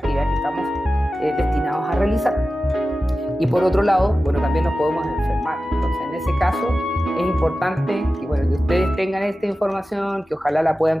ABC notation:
X:1
M:4/4
L:1/16
Q:"Swing 16ths" 1/4=111
K:C#dor
V:1 name="Soft synth lead"
a6 g2 f6 d2- | d12- d2 z2 | a6 g2 b6 c'2- | c'12- c'2 z2 |
e'2 z12 z2 |]
V:2 name="Synth keys"
[CEGA]4 [CEGA]4 z2 [CEGA]4 [CDFG]2- | [CDFG]2 z2 [CDFG]4 z2 [CDFA]4 z2 | [B,DEG]4 [B,DEG]4 z2 [B,DEG]4 z2 | [B,DEG]4 [B,DEG]4 z2 [B,DEG]4 z2 |
[B,DEG]2 z12 z2 |]
V:3 name="Analog synth bass" clef=bass
F,,,3 z2 C,, C,,2 z2 A,,,2 z2 B,,, ^B,,, | z B,,, z C,, z B,,, B,,, z B,, B,, z B,,, z B,,, D,, =D,, | C,,3 z2 G,,, G,,,2 z2 B,,,2 z2 C,, =D,, | z C,, z E,, z C,, C,, z C, C, z C,, z C,, D,, =D,, |
C,,2 z12 z2 |]